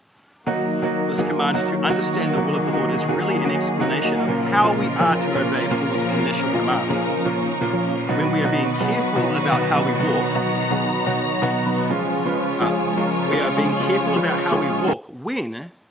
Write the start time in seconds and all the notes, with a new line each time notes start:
0.46 D#3 F#3 A#3 D#4 F#4 A#4
0.82 F#3 A#3 D#4 F#4 D#5
1.18 F#3 A#3 D#4 F#4 G#4 A#4
1.54 F#3 A#3 D#4 F#4 C#5
1.89 F#3 A#3 D#4 F#4 A#4
2.14 F#3 A#3 D#4 F#4 A#4
2.37 F#3 A#3 D#4 F#4 G#4 A#4
2.73 F#3 A#3 D#4 F#4 D#5
3.08 F#3 A#3 D#4 F#4 G#4 A#4
3.44 F#3 A#3 D#4 F#4 C#5
3.80 F#3 A#3 D#4 F#4 A#4
4.04 F#3 A#3 D#4 F#4 A#4
4.27 A#2 C#3 F3 A#3 C#4 F4 A#4
4.63 A#2 F3 A#3 C#4 F4 D#5
4.99 A#2 F3 A#3 C#4 F4 G#4 A#4
5.34 A#2 F3 A#3 C#4 F4 C#5
5.70 A#2 F3 A#3 C#4 F4 A#4
5.95 F3 A#3 C#4 F4 A#4
6.18 A#2 F3 A#3 C#4 D#4 F4 A#4
6.53 A#2 F3 A#3 C#4 F4 D#5
6.89 A#2 F3 A#3 C#4 F4 G#4 A#4
7.25 A#2 F3 A#3 C#4 F4 C#5
7.38 F3 A#3 C#4 F4 C#5
7.61 A#2 F3 A#3 C#4 F4
7.73 F3 A#3 C#4 F4 C#5
8.08 B2 D#3 F#3 B3 D#4 F#4 B4
8.44 B2 F#3 B3 D#4 F#4 D#5
8.80 B2 F#3 B3 D#4 F#4 G#4 B4
9.16 B2 F#3 B3 D#4 F#4 C#5
9.51 B2 F#3 B3 D#4 F#4 B4
9.76 F#3 B3 D#4 F#4 B4
9.99 B2 F#3 B3 D#4 F#4 B4 A#5
10.35 B2 F#3 B3 D#4 F#4 D#5
10.70 B2 F#3 B3 D#4 F#4 G#4 B4
11.06 B2 F#3 B3 D#4 F#4 C#5
11.42 B2 F#3 B3 D#4 F#4 B4
11.66 F#3 B3 D#4 F#4 B4
11.89 C#3 F3 G#3 C#4 F4 G#4 C#5
12.25 F3 G#3 C#4 F4 B4
12.61 F3 G#3 C#4 F4 G#4
12.96 F3 G#3 C#4 F4 A#4
13.32 F3 G#3 C#4 F4 G#4
13.57 F3 G#3 C#4 F4 G#4
13.80 F3 G#3 C#4 F4 G#4
14.16 F3 G#3 C#4 F4 B4
14.51 F3 G#3 C#4 F4 G#4
14.76 swell
14.87 F3 G#3 C#4 F4 A#4